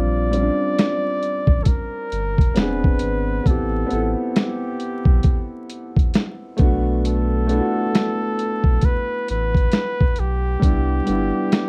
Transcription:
Already playing: A#1 G3 C4 D4 F4 D5
0.31 G3 C4, closed hi-hat
0.36 C#4 F4
0.42 D4
0.79 snare, closed hi-hat
1.23 closed hi-hat
1.47 A1, kick
1.63 A4, kick, closed hi-hat
1.68 A#4
2.12 G1, closed hi-hat
2.38 kick, closed hi-hat
2.54 E1 B3 C4 B4, snare, closed hi-hat
2.58 D4 G#4
2.84 kick
2.99 G#1, closed hi-hat
3.44 A1 B3 C4 A4, kick, closed hi-hat
3.48 E4 G4
3.86 B3 C4
3.90 A1 E4 A4, closed hi-hat
4.36 G4, snare, closed hi-hat
4.80 closed hi-hat
5.05 B1, kick
5.23 kick, closed hi-hat
5.70 closed hi-hat
5.96 kick, closed hi-hat
6.14 snare, closed hi-hat
6.57 B1 A3 B3, kick, closed hi-hat
6.61 D4 F#4
7.05 A4, closed hi-hat
7.47 A3 B3, closed hi-hat
7.51 D4 E4
7.60 F#4
7.95 snare, closed hi-hat
8.39 closed hi-hat
8.64 B1, kick
8.81 B4, kick, closed hi-hat
9.28 A1 B4, closed hi-hat
9.55 kick, closed hi-hat
9.72 snare, closed hi-hat
10.01 kick
10.16 B1 G4, closed hi-hat
10.59 C2 G3 B3, kick, closed hi-hat
10.64 D4 E4
11.06 G1 G3 B3 D4, closed hi-hat
11.12 E4
11.52 snare, closed hi-hat

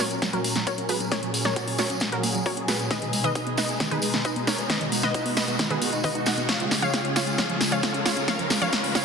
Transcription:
Already playing: riser
0.00 A#2 F#3 C#4 A#4 C#5
0.11 C#4, closed hi-hat, tambourine
0.22 A#2 F#3 C#4 A#4, kick, snare, closed hi-hat, tambourine
0.33 F#3 F#4 A#4, closed hi-hat
0.44 A#2 F#3 A#3 C#4 A#4, open hi-hat, tambourine
0.56 F#3, snare, closed hi-hat, tambourine
0.67 A#2 F#3 C#4 F#4 A#4 C#5, kick, closed hi-hat, tambourine
0.78 C#4, closed hi-hat
0.89 A#2 F#3 C#4 F#4 G#4 A#4 B4, open hi-hat, tambourine
1.00 C#4, closed hi-hat, tambourine
1.12 A#2 F#3 C#4 G#4 A#4 C#5, kick, snare, closed hi-hat, tambourine
1.23 F#3, closed hi-hat
1.34 A#2 F#3 A#3 C#4 G#4, open hi-hat, tambourine
1.45 F#3 A#4 C#5, snare, closed hi-hat
1.56 A#2 F#3 C#4 F#4 G#4, kick, closed hi-hat, tambourine
1.67 C#4, open hi-hat
1.78 A#2 F#3 C#4 F#4 G#4 A#4 C#5, snare, open hi-hat, tambourine
1.90 C#4, closed hi-hat, tambourine
2.00 A#2 F#3 C#4 G#4, kick, snare, closed hi-hat, tambourine
2.12 F#3 F#4 A#4, closed hi-hat
2.23 A#2 F#3 A#3 C#4 G#4, open hi-hat, tambourine
2.34 F#3, closed hi-hat, tambourine
2.46 A#2 F#3 C#4 F#4 G#4 A#4 C#5, kick, open hi-hat, tambourine
2.57 C#4, closed hi-hat
2.68 A#2 F#3 C#4 F#4 G#4 B4, snare, open hi-hat, tambourine
2.79 C#4, closed hi-hat, tambourine
2.91 B2 D#3 G#3 D#4 G#4 B4 D#5, kick, snare, closed hi-hat, tambourine
3.02 D#3, closed hi-hat
3.13 B2 G#3 D#4 G#4, open hi-hat, tambourine
3.24 D#3 B4 D#5, closed hi-hat, tambourine
3.35 B2 G#3 D#4 G#4, kick, closed hi-hat, tambourine
3.47 B3, closed hi-hat
3.57 B2 G#3 D#4 G#4 B4 D#5, snare, open hi-hat, tambourine
3.69 B3, closed hi-hat, tambourine
3.80 B2 D#3 G#3 D#4 G#4, kick, snare, closed hi-hat, tambourine
3.91 D#3 G#4 B4, closed hi-hat
4.02 B2 G#3 D#4 G#4, open hi-hat, tambourine
4.14 D#3, snare, tambourine
4.24 B2 G#3 D#4 G#4 B4 D#5, kick, closed hi-hat, tambourine
4.36 B3, closed hi-hat
4.47 B2 G#3 D#4 G#4 A#4 C#5, snare, open hi-hat, tambourine
4.58 B3, closed hi-hat, tambourine
4.70 B2 D#3 G#3 D#4 F#4 B4 D#5, kick, snare, closed hi-hat, tambourine
4.81 D#3, closed hi-hat
4.92 B2 G#3 D#4 F#4, open hi-hat, tambourine
5.02 D#3 B4 D#5, snare, closed hi-hat, tambourine
5.14 B2 G#3 D#4 F#4, kick, closed hi-hat, tambourine
5.26 B3, open hi-hat
5.37 B2 G#3 D#4 F#4 B4 D#5, snare, open hi-hat, tambourine
5.47 B3, closed hi-hat, tambourine
5.59 B2 D#3 G#3 D#4 F#4, kick, snare, closed hi-hat, tambourine
5.70 D#3 G#4 B4, closed hi-hat
5.81 B2 G#3 B3 D#4 F#4, open hi-hat, tambourine
5.93 D#4, closed hi-hat, tambourine
6.04 B2 D#3 G#3 D#4 F#4 B4 D#5, kick, open hi-hat, tambourine
6.15 D#4, closed hi-hat
6.26 B2 G#3 D#4 F#4 D#5 F#5, snare, open hi-hat, tambourine
6.37 B3, closed hi-hat, tambourine
6.49 C#3 F3 G#3 F4 G#4 C#5 F5, kick, snare, closed hi-hat, tambourine
6.60 F3, closed hi-hat
6.71 C#3 G#3 F4 G#4, snare, open hi-hat, tambourine
6.82 F3 C#5 F5, closed hi-hat, tambourine
6.94 C#3 G#3 F4 G#4, kick, snare, closed hi-hat, tambourine
7.05 C#4, closed hi-hat
7.16 C#3 G#3 F4 G#4 C#5 F5, snare, open hi-hat, tambourine
7.27 C#4, closed hi-hat, tambourine
7.38 C#3 F3 G#3 F4 G#4 C#5 F5, kick, snare, closed hi-hat, tambourine
7.49 F3, closed hi-hat
7.61 C#3 G#3 F4 G#4, snare, open hi-hat, tambourine
7.71 F3 C#5 F5, closed hi-hat, tambourine
7.83 C#3 G#3 F4 G#4, kick, snare, closed hi-hat, tambourine
7.94 C#4, closed hi-hat
8.05 C#3 G#3 F4 G#4 C#5 F5, snare, open hi-hat, tambourine
8.16 C#4, closed hi-hat, tambourine
8.28 C#3 F3 G#3 F4 A#4 C#5 F5, kick, snare, closed hi-hat, tambourine
8.39 F3, closed hi-hat
8.50 C#3 G#3 F4 A#4, snare, open hi-hat, tambourine
8.61 F3 C#5 F5, closed hi-hat, tambourine
8.72 C#3 G#3 F4 A#4, kick, snare, closed hi-hat, tambourine
8.84 C#4, open hi-hat
8.95 C#3 G#3 F4 A#4 C#5 F5, snare, open hi-hat, tambourine

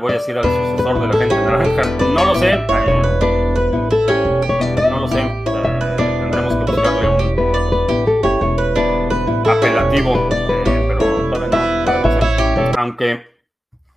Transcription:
0.09 D5
0.43 E2 B2 D3 G3 B3 D4 E4 B4
0.78 B4
0.95 A1 D3 G3 B3 E4
1.12 E4 A4, muted nylon-string guitar stroke
1.30 G3 C#4 E4 G4
1.47 E1 E3 G3 C#4 E4
1.64 G4 A4
1.82 B2 D3 G3 B3 E4 B4
1.99 B4 D5
2.18 C#5
2.34 A1 D3 G3 B3 E4 G4 B4
2.51 E5, muted nylon-string guitar stroke
2.69 F#1 G3 C#4 E4 C#5
2.86 E1 E3 G3 C#4 E4 C#5
3.03 B4
3.20 B2 D3 G3 B3 D4 E4 B4
3.56 B4
3.72 A1 D3 G3 B3 E4
3.90 E4 A4, muted nylon-string guitar stroke
4.07 G3 C#4 E4 G4
4.25 E1 E3 G3 C#4 E4
4.42 G4
4.49 C#5
4.59 B2 D3 G3 B3 E4 D5
4.77 D5 E5
5.11 A1 D3 G3 B3 E4 G4
5.29 muted nylon-string guitar stroke
5.46 G3 C#4 E4 C#5
5.63 E1 E3 G3 C#4 E4 E5
5.81 B4
5.97 B2 D3 G3 B3 D4 E4 D5
6.33 B4 D5
6.50 A1 D3 G3 B3 E4
6.67 E4 C#5, muted nylon-string guitar stroke
6.73 B4
6.78 C#5
6.84 G3 C#4 E4 B4
7.02 E1 E3 G3 C#4 E4 C#5
7.19 G4
7.37 B2 D3 G3 B3 E4 B4
7.54 D5
7.72 B4
7.88 A1 D3 G3 B3 E4 G4
8.06 A4, muted nylon-string guitar stroke
8.23 F#1 G3 C#4 E4 G4 C#5
8.40 E1 E3 G3 C#4 E4 C#5
8.58 B4
8.75 B2 D3 G3 B3 D4 E4 B4
9.10 B4
9.27 A1 D3 G3 B3 E4
9.44 E4 A4, muted nylon-string guitar stroke
9.62 G3 C#4 E4 G4
9.79 E1 E3 G3 C#4 E4
9.97 G4
10.13 B2 D3 G3 B3 E4 B4
10.31 D5
10.49 B4
10.65 A1 D3 G3 B3 E4 G4 C#5
10.82 muted nylon-string guitar stroke
11.00 F#1 G3 C#4 E4 A4 C#5
11.17 E1 E3 G3 C#4 E4
11.35 B4
11.51 B2 D3 G3 B3 E4 B4 E5
11.87 B4 D5 F#5
12.04 A1 D3 G3 B3 E4 C#5 E5
12.21 E4 C#5 E5, muted nylon-string guitar stroke
12.38 G3 C#4 E4 G4
12.56 E1 E3 G3 C#4 E4 A4 C#5

